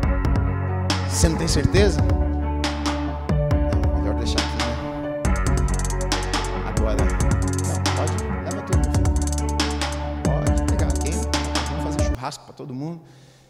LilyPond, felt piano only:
\new Staff \with { instrumentName = "Felt piano" } { \clef bass \time 4/4 \key d \lydian \tempo 4 = 138 <fis, a cis'>8 cis8 fis,8 fis8 fis,8 a8 fis,8 cis'8 | d8 fis8 d8 a8 d8 d'8 d8 d''8 | d8 fis8 d8 a8 d8 d'8 d8 d''8 | fis,8 cis8 fis,8 fis8 fis,8 a8 fis,8 cis'8 |
fis,8 cis8 fis,8 fis8 fis,8 a8 fis,8 cis'8 | d8 fis8 d8 a8 d8 d'8 d8 d''8 | d8 fis8 d8 a8 d8 d'8 d8 d''8 | }